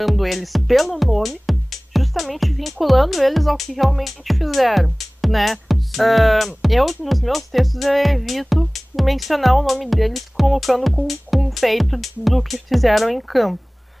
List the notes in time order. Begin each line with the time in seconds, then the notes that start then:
0.08 kick
0.32 open hi-hat
0.55 kick
0.79 open hi-hat
1.02 kick
1.25 open hi-hat
1.49 kick
1.72 open hi-hat
1.96 kick
2.19 open hi-hat
2.43 kick
2.66 open hi-hat
2.89 kick
3.13 open hi-hat
3.36 kick
3.60 open hi-hat
3.83 kick
4.07 open hi-hat
4.30 kick
4.54 open hi-hat
4.77 kick
5.00 open hi-hat
5.24 kick
5.47 open hi-hat
5.71 kick
5.94 open hi-hat
6.18 kick
6.41 open hi-hat
6.64 kick
6.88 open hi-hat
7.11 kick
7.35 open hi-hat
7.58 kick
7.82 open hi-hat
8.05 kick
8.29 open hi-hat
8.52 kick
8.75 open hi-hat
8.99 kick
9.22 open hi-hat
9.46 kick
9.69 open hi-hat
9.93 kick
10.16 open hi-hat
10.39 kick
10.63 open hi-hat
10.86 kick
11.10 open hi-hat
11.33 kick
11.57 open hi-hat
11.80 kick
12.04 open hi-hat
12.27 kick
12.50 open hi-hat
12.74 kick
12.97 open hi-hat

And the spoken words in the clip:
eles pelo nome, justamente vinculando eles ao que realmente fizeram, né? Uh, eu, nos meus textos, eu evito mencionar o nome deles colocando com, com feito do que fizeram em campo.